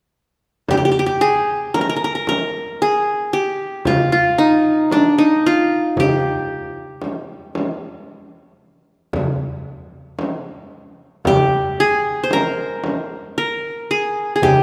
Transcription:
0.69 G4, frame drum, darbuka dum
0.77 G4
0.85 G4
0.92 G4
0.99 G4
1.06 G4
1.21 G#4
1.74 A#4, darbuka tek, frame drum
1.81 A#4
1.90 A#4
1.96 A#4
2.04 A#4
2.15 A#4
2.27 A#4, darbuka tek, frame drum
2.82 G#4
3.33 G4
3.85 F4, frame drum, darbuka dum
4.12 F4
4.38 D#4
4.90 D4, darbuka tek, frame drum
5.18 D#4
5.46 F4
5.96 G4, darbuka dum, frame drum
7.02 darbuka tek, frame drum
7.55 darbuka tek, frame drum
9.13 darbuka dum, frame drum
10.19 darbuka tek, frame drum
11.25 G4, darbuka dum, frame drum
11.80 G#4
12.23 C5
12.31 A#4, darbuka tek, frame drum
12.84 darbuka tek, frame drum
13.38 A#4
13.91 G#4
14.36 G#4
14.42 G4, darbuka dum, frame drum

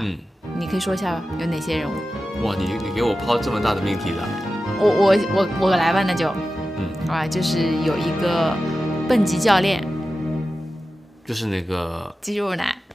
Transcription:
0.43 D#2 D#3 A#3 D#4 G4 G5
0.65 D#2 D#3 A#3 D#4 G4
0.86 D#2 D#3 A#3 D#4 G4
1.07 D#2 D#3 A#3 D#4 G4 G#4 G#5
1.28 D#2 D#3 A#3 D#4 G4 A#4 A#5
1.49 D#2 D#3 A#3 D#4 G4
1.69 D#2 D#3 A#3 D#4 G4 C5 C6
1.91 D#2 D#3 A#3 D#4 G4
2.12 C#2 F3 G#3 C#4 F4 G#4 A#4 C#5 C#6
2.34 C#2 G#3 C#4 F4 G#4
2.53 C#2 G#3 C#4 F4 G#4 G#5
2.76 C#2 G#3 C#4 F4 G#4
2.96 C#2 G#3 C#4 F4 G#4 F5
3.18 C#2 G#3 C#4 F4 G#4
3.39 C#2 G#3 C#4 F4 G#4
3.59 C#2 G#3 C#4 F4 G#4
3.79 G#1 G#2 D#3 A#3 C4 D#4 F4 G#4 G#5
4.02 G#1 G#2 A#3 C4 D#4 G#4
4.23 G#1 G#2 A#3 C4 D#4 G#4
4.42 G#1 G#2 A#3 C4 D#4 G#4 A#4 A#5
4.64 G#1 G#2 A#3 C4 D#4 G#4 C5 C6
4.85 G#1 G#2 A#3 C4 D#4 G#4
5.06 G#1 G#2 A#3 C4 D#4 G#4
5.27 G#1 G#2 A#3 C4 D#4 G#4
5.48 C2 C3 G3 C4 D#4 G4 G5
5.70 C2 C3 G3 C4 D#4 G4
5.91 C2 C3 G3 C4 D#4 G4
6.12 C2 C3 G3 C4 D#4 G4
6.34 D#2 D#3 G3 A#3 D#4 G4 D#5
6.42 D#3
6.51 D#3
6.55 D#2 D#3 G3 A#3 D#4 G4
6.66 D#3
6.74 D#2 D#3 G3 A#3 D#4 G4
6.82 D#3
6.89 D#3
6.96 D#2 D#3 G3 A#3 D#4 G4
7.03 D#3
7.11 D#3
7.19 D#2 A#2 D#3 G3 A#3 D#4 G4 A#4 D#5
7.27 D#3
7.34 D#3
7.40 D#3
7.47 D#3
7.55 D#3
7.61 D#3
7.68 D#3
7.75 D#3
7.81 D#3
7.88 D#3
7.96 D#3
8.02 D#3
8.09 D#3
8.16 D#3
8.23 D#3
8.30 D#3
8.36 D#3
8.43 D#3
8.49 D#3
8.56 D#3
8.63 D#3
8.70 D#3
8.77 D#3
8.84 D#3
8.91 D#3
8.98 D#3
9.04 D#3
9.10 D#3
9.17 D#3
9.24 D#3
9.31 D#3
9.38 D#3
9.46 D#3
9.52 D#3
9.59 D#3
9.66 D#3
9.72 D#3
9.80 D#3
9.86 D#3
9.93 D#3
9.99 D#3
10.06 D#3
10.13 D#3
10.20 D#3
10.27 D#3

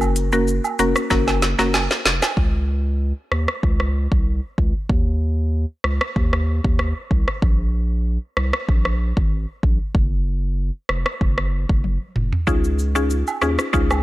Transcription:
Already playing: F#1 A#3 C#4 F#4 A#4
0.01 high woodblock, shaker
0.16 closed hi-hat, cabasa, shaker
0.32 A#3 C#4 F#4 A#4, shaker
0.48 shaker
0.64 high woodblock, shaker
0.79 F1 A#3 C#4 F#4 A#4, closed hi-hat, cabasa, shaker
0.96 cross-stick, shaker
1.10 F#1 A#3 C#4 F#4 A#4, kick, snare, shaker
1.27 snare, high woodblock, shaker
1.42 snare, closed hi-hat, cabasa, shaker
1.59 F#1 A#3 C#4 F#4 A#4, snare, shaker
1.74 snare, high woodblock, shaker
1.91 snare, shaker
2.06 F1, snare, closed hi-hat, cabasa, shaker
2.22 snare, high woodblock, shaker
2.37 C#2, kick
3.32 D#2, cross-stick
3.48 cross-stick
3.63 C#2, kick
3.80 cross-stick
4.12 C2, kick
4.58 C#2, kick
4.90 D#2, kick
5.84 C#2, cross-stick
6.01 cross-stick
6.16 D#2, kick
6.33 cross-stick
6.64 D#2, kick
6.79 cross-stick
7.11 C2, kick
7.28 cross-stick
7.42 A#1, kick
8.37 C2, cross-stick
8.53 cross-stick
8.69 A#1, kick
8.85 cross-stick
9.17 G#1, kick
9.63 A#1, kick
9.95 F#1, kick
10.89 F1, cross-stick
11.06 cross-stick
11.21 F#1, kick
11.38 cross-stick
11.69 F#1, kick
11.84 high tom
12.16 F1, mid tom
12.32 floor tom
12.47 C#2 C#4 D#4 F4 G#4, kick, shaker
12.64 shaker
12.79 cabasa, shaker
12.95 C#4 D#4 F4 G#4, shaker
13.10 shaker
13.27 high woodblock, shaker
13.41 D#2 C#4 D#4 F4 G#4, cross-stick, cabasa, shaker
13.59 cross-stick, shaker
13.73 C#2 C#4 D#4 F4 G#4, kick, shaker
13.90 cross-stick, high woodblock, shaker

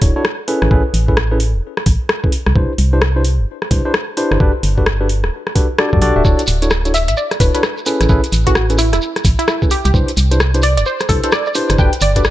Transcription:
0.02 D1 D4 E4 F#4 A4 C#5, kick, open hi-hat
0.16 D4 E4 F#4 A4 C#5
0.25 cross-stick
0.48 C#4 E4 G#4 A4 B4, open hi-hat
0.62 A1, cross-stick
0.71 A1 C#4 E4 G#4 A4 B4, kick
0.94 A1, open hi-hat
1.08 C#4 E4 G#4 A4 B4, kick
1.17 cross-stick
1.31 C#4 E4 G#4 A4 B4
1.40 open hi-hat
1.54 E1
1.77 cross-stick
1.86 A1, kick, open hi-hat
2.09 cross-stick
2.24 C#4 E4 G#4 A4 B4, kick
2.32 open hi-hat
2.46 C2, cross-stick
2.56 C2 D4 E4 G4 B4 C5, kick
2.78 C2, open hi-hat
2.93 D4 E4 G4 B4 C5
3.02 cross-stick
3.16 D4 E4 G4 B4 C5
3.25 open hi-hat
3.39 G1
3.62 cross-stick
3.71 C2 D4 E4 G4 B4 C5, kick, open hi-hat
3.85 D4 E4 G4 B4 C5
3.94 cross-stick
4.17 D4 E4 G4 B4 C5, open hi-hat
4.31 G1, cross-stick
4.40 G1 D4 F#4 G4 A4 B4, kick
4.63 G1, open hi-hat
4.78 D4 F#4 G4 A4 B4, kick
4.86 cross-stick
5.01 D4 F#4 G4 A4 B4
5.09 open hi-hat
5.24 D1, cross-stick
5.47 cross-stick
5.55 D4 F#4 G4 A4 B4, kick, open hi-hat
5.79 D4 F#4 G4 A4 D5, cross-stick
5.93 G2 D4 F#4 G4 A4 D5, kick
6.02 B1 D4 F#4 G4 A4 D5, open hi-hat
6.16 D1 D4 F#4 G4 A4 E5
6.25 D1 D4 E4 F#4 A4 C#5, kick, shekere
6.39 closed hi-hat, shekere
6.47 D1, open hi-hat, shekere
6.62 D4 E4 F#4 A4 C#5, closed hi-hat, shekere
6.70 cross-stick, shekere
6.85 D4 E4 F#4 A4 C#5, closed hi-hat, shekere
6.94 E5, open hi-hat, shekere
7.08 A1 E5, closed hi-hat, shekere
7.17 D5, shekere
7.31 cross-stick, closed hi-hat, shekere
7.40 D1 D4 E4 F#4 A4 B4 C#5, kick, open hi-hat, shekere
7.54 D4 E4 F#4 A4 B4 C#5, closed hi-hat, shekere
7.63 cross-stick, shekere
7.77 shekere
7.86 C#4 E4 G#4 A4 B4, open hi-hat, shekere
8.01 A1, cross-stick, closed hi-hat, shekere
8.09 A1 C#4 E4 G#4 A4 B4, kick, shekere
8.24 closed hi-hat, shekere
8.32 A1, open hi-hat, shekere
8.47 C#4 E4 F#4 G#4 A4 B4, kick, closed hi-hat, shekere
8.55 cross-stick, shekere
8.70 C#4 E4 G#4 A4 B4, closed hi-hat, shekere
8.78 E4, open hi-hat, shekere
8.93 E1 E4, cross-stick, closed hi-hat, shekere
9.02 shekere
9.16 cross-stick, closed hi-hat, shekere
9.25 A1, kick, open hi-hat, shekere
9.39 E4, closed hi-hat, shekere
9.48 E4, cross-stick, shekere
9.62 C#4 E4 G#4 A4 B4, kick, shekere
9.71 G4, open hi-hat, shekere
9.85 C2 G4, closed hi-hat, shekere
9.94 C2 D4 E4 G4 B4 C5, kick, shekere
10.08 closed hi-hat, shekere
10.17 C2, open hi-hat, shekere
10.31 D4 E4 G4 B4 C5, closed hi-hat, shekere
10.40 cross-stick, shekere
10.54 D4 E4 G4 B4 C5, closed hi-hat, shekere
10.62 D5, open hi-hat, shekere
10.77 G1 D5, closed hi-hat, shekere
10.86 C5, shekere
11.00 cross-stick, closed hi-hat, shekere
11.09 C2 D4 E4 G4 A4 B4 C5, kick, open hi-hat, shekere
11.23 D4 E4 G4 A4 B4 C5, closed hi-hat, shekere
11.32 D5, cross-stick, shekere
11.46 D5, shekere
11.54 D4 E4 G4 B4 C5, open hi-hat, shekere
11.69 G1, cross-stick, closed hi-hat, shekere
11.78 G1 D4 F#4 G4 A4 B4 G5, kick, shekere
11.93 closed hi-hat, shekere
12.01 G1 D5, open hi-hat, shekere
12.16 D4 F#4 G4 A4 B4 D5, kick, closed hi-hat, shekere
12.24 cross-stick, shekere

